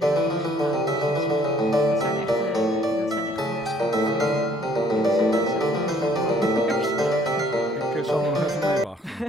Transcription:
0.02 D3 D5
0.16 E3
0.30 F3
0.45 E3
0.59 D3
0.73 C3
0.87 C#3 E5
1.02 D3
1.15 E3
1.30 D3
1.45 C#3
1.59 A2
1.73 D3 D5
2.01 C3 E5
2.28 A#2 D5
2.55 A2 C#5
2.83 D5
3.11 E5
3.38 C#3 A5
3.66 G5
3.80 A#2
3.93 A2 E5
4.06 C#3
4.20 D3 F5
4.63 C3
4.76 A#2
4.90 A2
5.05 G2 D5
5.19 A2
5.33 A#2 E5
5.46 C3
5.61 D3 D5
5.75 F3
5.88 E3 C5
6.02 D3
6.16 C3 D5
6.29 A#2
6.42 A2 E5
6.56 A#2
6.70 C3 F5
6.84 E5
6.98 D3 C5
7.12 D5
7.26 C3 E5
7.39 F5
7.53 A#2
7.81 C3
8.08 D3
8.35 F3 D5
8.49 C5
8.62 G3 B4
8.77 C5

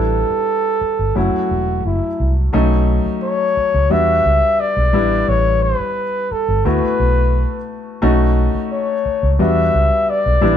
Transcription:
Already playing: A1 G3 B3 D4 E4 A4
0.30 muted fingered electric bass stroke
0.81 muted fingered electric bass stroke
0.99 G1
1.15 F#1 F#3 A3 C#4 E4 F#4
1.34 muted fingered electric bass stroke
1.51 E1
1.85 F#1 E4
2.20 C2
2.53 B1 F#3 A3 C#4 D#4
3.06 muted fingered electric bass stroke
3.23 C#5
3.57 muted fingered electric bass stroke
3.74 C#2
3.90 E2 G3 B3 D4 F#4 E5
4.26 C#2
4.60 D5
4.77 B1
4.93 A1 G3 B3 D4 E4
5.28 A1 C#5
5.63 B4
5.80 muted fingered electric bass stroke
6.31 A4, muted fingered electric bass stroke
6.48 G1
6.65 D2 A3 B3 E4 F#4 B4
6.83 muted fingered electric bass stroke
7.00 B1
8.02 B1 A3 C#4 D#4 F#4
8.55 muted fingered electric bass stroke
8.72 C#5
9.06 muted fingered electric bass stroke
9.23 C#2
9.39 E2 G3 B3 D4 F#4 E5
9.74 C#2
10.10 D5
10.26 B1
10.41 A1 G3 B3 D4 E4

